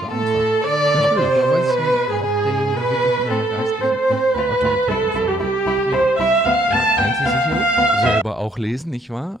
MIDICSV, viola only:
0, 0, Header, 1, 2, 480
1, 0, Start_track
1, 0, Key_signature, 0, "minor"
1, 0, Tempo, 529101
1, 96, Time_signature, 3, 2, 24, 8
1, 7453, End_track
2, 0, Start_track
2, 0, Title_t, "Viola"
2, 0, Program_c, 0, 41
2, 98, Note_on_c, 0, 69, 74
2, 582, Note_on_c, 0, 74, 76
2, 596, Note_off_c, 0, 69, 0
2, 1063, Note_on_c, 0, 72, 72
2, 1076, Note_off_c, 0, 74, 0
2, 1543, Note_on_c, 0, 71, 85
2, 1557, Note_off_c, 0, 72, 0
2, 1895, Note_off_c, 0, 71, 0
2, 1900, Note_on_c, 0, 68, 60
2, 2015, Note_off_c, 0, 68, 0
2, 2021, Note_on_c, 0, 68, 68
2, 2495, Note_off_c, 0, 68, 0
2, 2518, Note_on_c, 0, 71, 86
2, 2977, Note_off_c, 0, 71, 0
2, 2983, Note_on_c, 0, 69, 81
2, 3457, Note_on_c, 0, 72, 77
2, 3471, Note_off_c, 0, 69, 0
2, 3941, Note_on_c, 0, 71, 86
2, 3955, Note_off_c, 0, 72, 0
2, 4427, Note_on_c, 0, 69, 86
2, 4440, Note_off_c, 0, 71, 0
2, 4788, Note_on_c, 0, 67, 72
2, 4802, Note_off_c, 0, 69, 0
2, 4904, Note_off_c, 0, 67, 0
2, 4908, Note_on_c, 0, 67, 78
2, 5376, Note_on_c, 0, 72, 81
2, 5390, Note_off_c, 0, 67, 0
2, 5607, Note_off_c, 0, 72, 0
2, 5613, Note_on_c, 0, 76, 87
2, 5852, Note_on_c, 0, 77, 84
2, 5866, Note_off_c, 0, 76, 0
2, 6100, Note_on_c, 0, 81, 94
2, 6113, Note_off_c, 0, 77, 0
2, 6330, Note_on_c, 0, 79, 79
2, 6343, Note_off_c, 0, 81, 0
2, 6583, Note_on_c, 0, 77, 79
2, 6597, Note_off_c, 0, 79, 0
2, 6816, Note_off_c, 0, 77, 0
2, 6828, Note_on_c, 0, 77, 100
2, 7310, Note_on_c, 0, 76, 87
2, 7323, Note_off_c, 0, 77, 0
2, 7453, Note_off_c, 0, 76, 0
2, 7453, End_track
0, 0, End_of_file